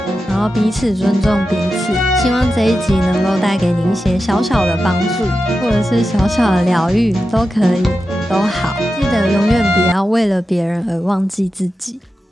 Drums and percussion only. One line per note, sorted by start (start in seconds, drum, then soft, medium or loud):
0.06 snare soft
0.17 snare soft
0.28 snare soft
0.54 snare soft
0.76 kick medium
0.76 snare soft
1.01 snare soft
1.12 snare soft
1.24 kick medium
1.48 snare soft
1.59 snare soft
1.70 snare soft
1.81 snare soft
1.92 snare soft
2.19 snare soft
2.41 kick medium
2.41 snare soft
2.67 snare soft
2.78 snare soft
2.89 kick medium
3.00 snare soft
3.12 snare soft
3.24 snare soft
3.35 snare soft
3.46 snare soft
3.57 snare soft
4.05 kick medium
4.05 snare soft
4.18 snare soft
4.31 snare soft
4.43 snare soft
4.54 kick medium
4.78 snare soft
4.89 snare soft
5.00 snare soft
5.11 snare soft
5.22 snare soft
5.48 snare soft
5.70 kick medium
5.70 snare soft
5.96 snare soft
6.08 snare soft
6.19 kick medium
6.55 snare soft
6.66 snare soft
6.77 snare soft
6.87 snare soft
7.13 snare soft
7.36 kick medium
7.36 snare soft
7.62 snare soft
7.74 snare soft
7.85 kick loud
8.09 snare soft
8.20 snare soft
8.32 snare soft
8.43 snare soft
8.54 snare soft
8.80 snare soft
9.02 kick medium
9.02 snare soft
9.28 snare soft
9.40 snare soft
9.51 kick medium
9.63 snare soft
9.75 snare soft